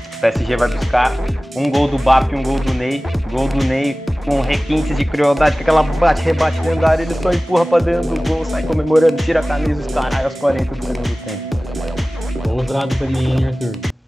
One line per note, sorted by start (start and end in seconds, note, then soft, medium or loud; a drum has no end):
0.00 13.90 B3 medium
0.00 6.83 E4 medium
0.00 6.85 A4 medium
0.00 13.90 E5 medium
0.00 closed hi-hat soft
0.12 clap medium
0.12 closed hi-hat medium
0.12 open hi-hat medium
0.35 0.57 E1 loud
0.35 kick loud
0.35 closed hi-hat medium
0.49 1.13 A4 medium
0.49 closed hi-hat soft
0.58 0.80 E1 loud
0.58 closed hi-hat medium
0.58 open hi-hat loud
0.72 finger snap medium
0.72 snare soft
0.81 1.16 G1 loud
0.81 kick loud
0.81 snare loud
0.81 clap loud
0.81 closed hi-hat medium
0.95 snare medium
1.05 1.14 G4 medium
1.05 closed hi-hat medium
1.05 open hi-hat loud
1.18 1.40 E1 loud
1.18 1.25 G4 medium
1.28 kick loud
1.28 closed hi-hat medium
1.42 snare medium
1.52 closed hi-hat medium
1.52 open hi-hat loud
1.65 finger snap medium
1.74 kick loud
1.74 snare loud
1.74 clap loud
1.74 closed hi-hat loud
1.88 2.33 G1 loud
1.98 open hi-hat medium
2.11 2.18 G4 medium
2.11 snare soft
2.21 kick loud
2.21 closed hi-hat medium
2.35 2.79 E1 loud
2.35 snare soft
2.45 closed hi-hat medium
2.45 open hi-hat loud
2.58 finger snap medium
2.67 kick loud
2.67 snare loud
2.67 clap loud
2.67 closed hi-hat medium
2.81 snare soft
2.91 closed hi-hat medium
2.91 open hi-hat medium
3.04 3.13 E2 loud
3.14 3.36 E1 loud
3.14 kick loud
3.14 closed hi-hat medium
3.28 snare soft
3.37 3.59 E1 loud
3.37 closed hi-hat medium
3.37 open hi-hat loud
3.51 finger snap medium
3.61 kick loud
3.61 snare loud
3.61 clap loud
3.61 closed hi-hat medium
3.73 closed hi-hat soft
3.84 closed hi-hat medium
3.84 open hi-hat medium
4.07 4.29 E1 loud
4.07 kick loud
4.07 closed hi-hat medium
4.21 closed hi-hat soft
4.31 4.52 E1 loud
4.31 closed hi-hat medium
4.31 open hi-hat loud
4.44 finger snap medium
4.44 snare soft
4.54 4.88 G1 medium
4.54 kick loud
4.54 snare loud
4.54 clap loud
4.54 closed hi-hat medium
4.67 snare medium
4.76 snare loud
4.76 closed hi-hat medium
4.76 open hi-hat medium
4.90 5.12 E1 loud
4.90 snare soft
5.00 kick loud
5.00 closed hi-hat medium
5.14 snare loud
5.14 closed hi-hat medium
5.23 snare soft
5.23 open hi-hat loud
5.37 5.69 E1 loud
5.37 finger snap medium
5.37 closed hi-hat medium
5.47 kick loud
5.47 snare loud
5.47 clap loud
5.47 closed hi-hat medium
5.60 snare soft
5.70 6.15 E1 loud
5.70 clap medium
5.70 closed hi-hat medium
5.70 open hi-hat medium
5.83 snare soft
5.93 snare loud
5.93 closed hi-hat medium
6.07 closed hi-hat soft
6.17 6.38 E2 loud
6.17 closed hi-hat medium
6.17 open hi-hat loud
6.30 finger snap medium
6.40 6.74 E2 loud
6.40 clap loud
6.53 closed hi-hat medium
6.63 closed hi-hat medium
6.63 open hi-hat medium
6.76 6.85 E2 loud
6.86 7.08 E1 loud
6.86 13.90 F#4 medium
6.86 13.90 B4 medium
6.86 kick loud
6.86 closed hi-hat medium
6.86 crash medium
7.00 snare soft
7.10 7.31 E1 loud
7.10 closed hi-hat medium
7.10 open hi-hat loud
7.23 finger snap medium
7.32 kick loud
7.32 snare loud
7.32 clap loud
7.32 closed hi-hat medium
7.47 closed hi-hat soft
7.56 clap medium
7.56 closed hi-hat medium
7.56 open hi-hat medium
7.80 8.01 E1 medium
7.80 kick loud
7.80 closed hi-hat loud
7.93 8.57 A4 medium
7.93 closed hi-hat soft
8.03 8.25 E1 loud
8.03 closed hi-hat medium
8.03 open hi-hat loud
8.16 finger snap medium
8.16 snare soft
8.26 8.60 G1 loud
8.26 kick loud
8.26 snare loud
8.26 clap loud
8.26 closed hi-hat medium
8.40 snare medium
8.49 closed hi-hat medium
8.49 open hi-hat loud
8.63 8.84 E1 medium
8.72 kick loud
8.72 closed hi-hat medium
8.86 snare medium
8.96 9.12 B4 loud
8.96 closed hi-hat medium
8.96 open hi-hat loud
9.09 finger snap medium
9.19 kick loud
9.19 snare loud
9.19 clap loud
9.19 closed hi-hat medium
9.32 9.77 G1 loud
9.42 open hi-hat medium
9.56 snare soft
9.65 kick loud
9.65 closed hi-hat medium
9.79 10.23 E1 loud
9.79 9.85 G4 medium
9.79 snare soft
9.89 9.97 G4 medium
9.89 closed hi-hat medium
9.89 open hi-hat loud
10.02 finger snap medium
10.12 kick loud
10.12 snare loud
10.12 clap loud
10.12 closed hi-hat medium
10.26 snare soft
10.35 closed hi-hat medium
10.35 open hi-hat loud
10.49 10.57 E2 loud
10.59 10.80 E1 loud
10.59 kick loud
10.59 closed hi-hat medium
10.72 snare soft
10.82 11.04 E1 loud
10.82 closed hi-hat medium
10.82 open hi-hat loud
10.95 finger snap medium
11.05 kick loud
11.05 snare loud
11.05 clap loud
11.05 closed hi-hat medium
11.19 closed hi-hat soft
11.28 clap medium
11.28 closed hi-hat medium
11.28 open hi-hat medium
11.52 11.73 E1 medium
11.52 kick loud
11.52 closed hi-hat medium
11.64 closed hi-hat soft
11.75 11.97 E1 loud
11.75 closed hi-hat medium
11.75 open hi-hat loud
11.88 finger snap medium
11.88 snare soft
11.98 12.33 G1 loud
11.98 kick loud
11.98 snare loud
11.98 clap loud
11.98 closed hi-hat medium
12.11 snare medium
12.21 closed hi-hat medium
12.21 open hi-hat loud
12.35 12.56 E1 medium
12.45 kick loud
12.45 closed hi-hat medium
12.58 12.66 E1 loud
12.58 snare medium
12.67 closed hi-hat medium
12.67 open hi-hat loud
12.81 finger snap medium
12.91 13.02 G1 medium
12.91 kick loud
12.91 snare loud
12.91 clap loud
12.91 closed hi-hat medium
13.04 13.26 E2 loud
13.14 open hi-hat medium
13.28 13.49 D2 medium
13.28 snare soft
13.38 kick loud
13.38 closed hi-hat medium
13.51 snare soft
13.61 closed hi-hat medium
13.61 open hi-hat loud
13.74 finger snap medium
13.84 kick loud
13.84 snare loud
13.84 clap loud
13.84 closed hi-hat medium